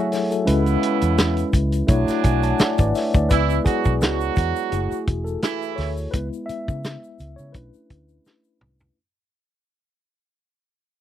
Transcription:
Already playing: F#3 A3 E4 G#4 C#5 E5 F#5 G#5
0.12 A4 C#5, snare, open hi-hat, shaker
0.31 F#4 A4, closed hi-hat, shaker
0.45 C#2 C#3 G#3 B3 C#4 E4 B4, closed hi-hat, shaker
0.66 closed hi-hat, shaker
0.83 closed hi-hat
1.01 E2, closed hi-hat, shaker
1.18 snare, closed hi-hat, shaker
1.37 closed hi-hat, shaker
1.53 C#2, kick, closed hi-hat, shaker
1.72 closed hi-hat, shaker
1.87 B1 A2 F#3 A3 D4 E4 C#5, kick, closed hi-hat, shaker
2.08 snare, closed hi-hat, shaker
2.23 B1 E5 G#5, kick, closed hi-hat, shaker
2.43 F#5 A5, closed hi-hat, shaker
2.59 D5 F#5, muted fingered electric bass stroke, snare, closed hi-hat, shaker
2.78 G#1 B4 D5, kick, closed hi-hat, shaker
2.95 C#5 E5, snare, open hi-hat, shaker
3.14 D2 B4 D5, kick, closed hi-hat, shaker
3.29 C#2 E3 G#3 B3 E4 B4, kick, closed hi-hat, shaker
3.50 shaker
3.65 F#3 F#4 G#4, kick, closed hi-hat, shaker
3.85 B1, kick, shaker
4.01 C#2 F#3 F#4, snare, closed hi-hat, shaker
4.21 shaker
4.36 E2, kick, closed hi-hat, shaker
4.56 shaker
4.70 F#1 A3 E4 F#4 G#4, closed hi-hat, shaker
4.92 shaker
5.07 E1, kick, closed hi-hat
5.24 A4, shaker
5.42 E3 E4, snare, closed hi-hat, shaker
5.62 shaker
5.76 D2 C#5, snare, open hi-hat
5.97 shaker
6.11 C#2 G#3 B3 E4 B4, kick, closed hi-hat, shaker
6.33 shaker
6.46 E5, muted fingered electric bass stroke, closed hi-hat, shaker
6.68 C#3, kick, shaker
6.84 snare, closed hi-hat, shaker
7.04 shaker
7.19 C#2, closed hi-hat, shaker
7.36 C#3 C#5, shaker
7.52 B1 A3 C#4 D4 E4 B4, kick, closed hi-hat, shaker
7.73 shaker
7.90 D2, kick, closed hi-hat
8.09 shaker
8.25 snare, shaker
8.44 shaker
8.61 C2, mid tom
8.79 floor tom, shaker

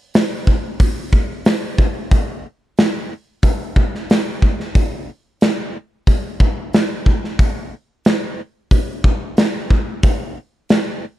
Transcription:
0.14 snare, open hi-hat
0.47 kick
0.80 kick, open hi-hat
1.13 kick
1.45 snare, open hi-hat
1.78 kick
2.11 kick, open hi-hat
2.78 snare, open hi-hat
3.43 kick, open hi-hat
3.76 kick
3.95 snare
4.10 snare, open hi-hat
4.42 kick
4.60 snare
4.75 kick, open hi-hat
5.41 snare, open hi-hat
6.07 kick, open hi-hat
6.40 kick
6.73 snare, open hi-hat
7.06 kick
7.24 snare
7.39 kick, open hi-hat
8.05 snare, open hi-hat
8.71 kick, open hi-hat
9.04 kick
9.37 snare, open hi-hat
9.70 kick
10.03 kick, open hi-hat
10.69 snare, open hi-hat

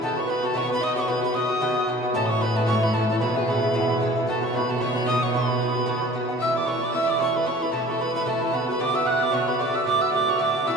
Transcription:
Already playing: B4 C#5
0.01 B2 D#3 B3 F#4 A4 A5
0.16 D#3 B3 F#4 C#5 C#6
0.27 B2 D#3 B3 B4 B5
0.31 F#4
0.43 D#3 B3 F#4 A4 A5
0.54 B2 D#3 B3 F#4 C#5
0.58 C#6
0.69 D#3 B3 F#4 B4
0.73 B5
0.80 B2 D#3 B3 F#4 D#5 D#6
0.95 D#3 B3 F#4 C#5 C#6
1.08 B2 D#3 B3 F#4 B4 B5
1.21 D#3 B3 F#4 B4 B5
1.34 B2 D#3 B3 F#4 D#5 D#6
1.50 D#3 B3 F#4
1.60 B2 D#3 B3 F#4
1.76 D#3 B3 F#4
1.87 B2 D#3 B3 F#4
2.03 D#3 B3 F#4
2.13 A2 E3 C#4 E4 A4 A5
2.26 E4 C#5 C#6 D#6
2.30 E3 C#4 C#5
2.40 A2 E3 C#4 E4 B4 B5
2.56 E3 C#4 E4 A4 A5
2.66 A2 E3 C#4 E4 C#5 C#6
2.83 E3 C#4 E4 B4 B5
2.93 A2 E3 C#4 E4 A4 A5
3.09 E3 C#4 E4 A4 A5
3.19 G#2 B2 E3 B3 E4 B4 B5
3.35 E3 B3 E4 G#4 G#5
3.46 G#2 E3 B3 B4 B5
3.50 E4
3.62 E3 B3 E4
3.73 G#2 E3 B3 E4
3.89 E3 B3 E4
4.00 G#2 E3 B3 E4
4.15 E3 B3 E4
4.27 B2 D#3 B3 F#4 A4 A5
4.41 D#3 B3 F#4 C#5 C#6
4.53 B2 D#3 B3 F#4 B4 B5
4.68 D#3 B3 F#4 A4 A5
4.78 B2 D#3 C#5 C#6
4.82 B3 F#4
4.93 B3 F#4 B4 B5
4.98 D#3
5.06 B2 D#3 B3 F#4 D#5 D#6
5.21 B3 F#4 C#5 C#6
5.26 D#3
5.32 B2 D#3 B3 F#4 B4 B5
5.49 D#3 B3 F#4
5.60 B2 D#3 B3 F#4
5.75 D#3 B3 F#4
5.86 B2 D#3 B3 F#4
6.02 D#3 B3 F#4
6.13 B2 D#3 B3 F#4
6.29 D#3 B3 F#4
6.39 B2 E3 A3 E4 E5 E6
6.54 A3 E4 D5 D6
6.58 E3
6.65 B2 E3 A3 E4 C#5 C#6
6.80 A3 E4 D5 D6
6.85 E3
6.91 B2 E3 A3 E5 E6
6.95 E4
7.07 A3 E4 D5 D6
7.11 E3
7.18 B2 E3 A3 E4 C#5 C#6
7.34 E3 A3 E4 B4 B5
7.45 B2 E3 A3 E4 C#5 C#6
7.61 E3 A3 E4 B4 B5
7.70 B2 E3 A3 A4 A5 B5
7.74 E4 A4
7.87 E3 A3 E4 A4 A5
7.99 B2 E3 A3 E4 B4 B5
8.15 E3 A3 E4 B4 B5
8.25 B2 E3 A3 E4 A4 A5
8.40 E3 A3 E4 A4
8.52 B2 D3 B3 F#4 B4 B5
8.67 B3 F#4 B4 B5
8.72 D3
8.79 B2 D3 B3 F#4 D5 D6
8.93 D3 B3 F#4 E5 E6
9.05 B2 D3 B3 F#4 F#5 F#6
9.20 D3 B3 F#4 D5 D6
9.31 B2 D3 B3 F#4 C#5 C#6
9.47 D3 B3 F#4 B4 B5
9.58 A2 D3 A3 F#4 D5 D6
9.74 D3 A3 F#4 E5 E6
9.84 A2 D3 A3 F#4 D5 D6
9.99 F#4 E5 E6
10.03 D3 A3
10.10 A2 D3 A3 D5 D6
10.15 F#4
10.26 D3 A3 F#4 C#5 C#6
10.39 A2 D3 A3 F#4 D5 D6
10.54 D3 A3 F#4
10.63 B2 E3 E5
10.68 A3 E4 E6

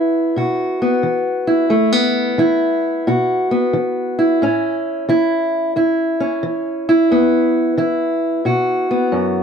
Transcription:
Already playing: E3 B3 E4
0.36 B2 F#4
0.82 B3
1.03 E3
1.47 E4
1.70 E2 A3
1.92 B3
2.38 E3 E4
3.07 B2 F#4
3.51 B3
3.73 E3
4.19 E4
4.42 A2 C#4
5.09 E3 E4
5.76 E2 E4
6.20 C#4
6.43 E3
6.89 E4
7.11 E2 B3
7.78 E3 E4
8.45 B2 F#4
8.91 B3
9.12 F#2

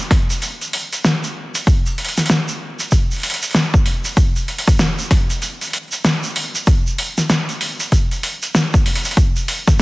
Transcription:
0.11 kick, snare, open hi-hat
0.30 open hi-hat, shaker
0.42 open hi-hat, shaker
0.61 open hi-hat, shaker
0.73 open hi-hat
0.93 open hi-hat, shaker
1.04 snare, open hi-hat, shaker
1.24 open hi-hat, shaker
1.55 open hi-hat, shaker
1.67 kick, open hi-hat, shaker
1.86 open hi-hat, shaker
1.98 open hi-hat
2.05 open hi-hat
2.09 open hi-hat
2.17 snare, open hi-hat, shaker
2.19 open hi-hat
2.26 snare, open hi-hat, shaker
2.30 open hi-hat
2.48 open hi-hat, shaker
2.80 open hi-hat, shaker
2.91 kick, open hi-hat, shaker
3.11 open hi-hat, shaker
3.13 open hi-hat
3.15 open hi-hat
3.16 open hi-hat
3.18 open hi-hat
3.20 open hi-hat
3.22 open hi-hat
3.23 open hi-hat
3.30 open hi-hat
3.34 open hi-hat
3.42 open hi-hat, shaker
3.46 open hi-hat
3.48 open hi-hat
3.49 open hi-hat
3.51 open hi-hat
3.53 snare, open hi-hat, shaker
3.55 open hi-hat
3.74 kick, shaker
3.86 open hi-hat
4.05 open hi-hat, shaker
4.17 kick, open hi-hat, shaker
4.36 open hi-hat, shaker
4.48 open hi-hat
4.58 open hi-hat
4.67 kick, open hi-hat, shaker
4.69 open hi-hat
4.79 snare, open hi-hat, shaker
4.99 open hi-hat, shaker
5.11 kick, snare, open hi-hat
5.30 open hi-hat, shaker
5.42 open hi-hat, shaker
5.61 open hi-hat, shaker
5.64 open hi-hat
5.67 open hi-hat
5.70 open hi-hat
5.73 open hi-hat
5.78 open hi-hat
5.83 open hi-hat
5.88 open hi-hat, shaker
5.93 open hi-hat
6.05 snare, open hi-hat, shaker
6.24 open hi-hat, shaker
6.36 open hi-hat
6.55 open hi-hat, shaker
6.67 kick, open hi-hat, shaker
6.87 shaker
6.98 open hi-hat
7.18 snare, open hi-hat, shaker
7.30 snare, open hi-hat, shaker
7.49 open hi-hat, shaker
7.61 open hi-hat
7.80 open hi-hat, shaker
7.92 kick, open hi-hat, shaker
8.11 open hi-hat, shaker
8.23 open hi-hat
8.43 open hi-hat, shaker
8.55 snare, open hi-hat, shaker
8.74 kick, open hi-hat, shaker
8.86 open hi-hat
8.95 open hi-hat
9.05 open hi-hat, shaker
9.11 open hi-hat
9.17 kick, shaker
9.36 open hi-hat, shaker
9.48 open hi-hat
9.68 kick, snare, open hi-hat, shaker

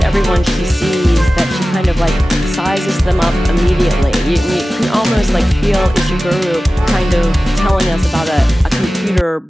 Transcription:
Already playing: D3 F#3 A3 C4 D4 F#4 A4 C5
0.01 D1 D3, kick, closed hi-hat, ride, muted conga
0.13 D3 C5, snare, closed hi-hat
0.24 F#3 G3 A3 C4 D4 F#4 A4, closed hi-hat, ride, high conga
0.36 kick, closed hi-hat, muted conga
0.47 D3, snare, clap, closed hi-hat, ride
0.59 F#3, closed hi-hat, muted conga
0.70 D4, kick, closed hi-hat, open hi-hat
0.82 snare, closed hi-hat, high conga, low conga
0.93 closed hi-hat, ride, muted conga
1.05 A1, snare, closed hi-hat
1.15 C5, snare, closed hi-hat, ride, muted conga, low conga
1.28 D1, kick, closed hi-hat
1.39 C3, snare, clap, closed hi-hat, ride
1.50 F#3, snare, closed hi-hat, muted conga, high conga
1.62 snare, closed hi-hat, ride
1.74 closed hi-hat, muted conga
1.84 D1 D3 F5, kick, closed hi-hat, ride
1.97 D3, snare, closed hi-hat
2.07 F#3 G3 A3 C4 D4 F#4, snare, closed hi-hat, ride, muted conga, high conga
2.20 kick, closed hi-hat
2.30 D3, snare, clap, closed hi-hat, ride, muted conga
2.42 F#3, closed hi-hat, ride
2.54 D4, closed hi-hat, ride
2.65 closed hi-hat, muted conga, high conga, low conga
2.77 closed hi-hat, ride
2.89 snare, closed hi-hat, muted conga
2.99 D1 F#3 A3 C4 D4 F#4, kick, closed hi-hat, ride
3.11 kick, closed hi-hat
3.22 C3, snare, clap, closed hi-hat, ride, muted conga
3.34 F#3, closed hi-hat, high conga
3.45 D1, closed hi-hat, ride, muted conga
3.57 snare, closed hi-hat
3.67 D1 D3, kick, closed hi-hat, ride
3.80 D3, snare, closed hi-hat, muted conga
3.90 F#3 G3 A3 C4 D4 F#4, closed hi-hat, ride, high conga
4.02 kick, closed hi-hat, muted conga
4.13 D3, snare, clap, closed hi-hat, ride
4.26 F#3, closed hi-hat
4.35 D4, kick, closed hi-hat, open hi-hat, muted conga
4.48 snare, closed hi-hat, high conga, low conga
4.59 closed hi-hat, ride, muted conga
4.70 snare, closed hi-hat
4.82 snare, closed hi-hat, ride, low conga
4.94 snare, closed hi-hat, ride, muted conga
5.05 C3, snare, clap, closed hi-hat, ride
5.17 D1 F#3, snare, closed hi-hat, ride, muted conga, high conga
5.28 snare, closed hi-hat, ride
5.40 D2, snare, closed hi-hat, ride
5.51 D1 D3 C5, kick, closed hi-hat, ride
5.62 D3, snare, closed hi-hat, muted conga
5.73 F#3 G3 A3 C4 D4 F#4 A4, snare, closed hi-hat, ride, high conga
5.86 kick, closed hi-hat
5.97 D3 C5, snare, clap, closed hi-hat, ride, muted conga
6.09 F#3 C5, closed hi-hat, ride
6.19 D4, closed hi-hat, ride, muted conga
6.31 snare, closed hi-hat, high conga, low conga
6.42 closed hi-hat, ride
6.54 closed hi-hat, muted conga
6.65 D1 F#3 A3 C4 D4 F#4, kick, closed hi-hat, ride
6.77 A4, kick, closed hi-hat, muted conga
6.88 C3, snare, clap, closed hi-hat, ride
7.00 F#3, closed hi-hat, high conga
7.11 D1, closed hi-hat, ride, muted conga
7.23 closed hi-hat
7.34 D1 D3, kick, closed hi-hat, ride, muted conga
7.46 D3, snare, closed hi-hat
7.57 F#3 G3 A3 C4 D4 F#4 D5, closed hi-hat, ride, high conga
7.69 D5, kick, closed hi-hat, muted conga
7.80 D3, snare, clap, closed hi-hat, ride
7.92 F#3, closed hi-hat, muted conga
8.03 D4, kick, closed hi-hat, open hi-hat
8.15 snare, closed hi-hat, high conga, low conga
8.25 closed hi-hat, ride, muted conga
8.38 A1, snare, closed hi-hat
8.48 snare, closed hi-hat, ride, muted conga, low conga
8.60 D1, kick, closed hi-hat
8.72 C3, snare, clap, closed hi-hat, ride
8.83 F#3, snare, closed hi-hat, muted conga, high conga
8.95 snare, closed hi-hat, ride
9.06 closed hi-hat, muted conga
9.17 D1 D3 D5, kick, closed hi-hat, ride

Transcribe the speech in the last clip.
everyone she sees that she kind of like sizes them up immediately. You, you could almost like feel Ishiguro kind of telling us about a, a computer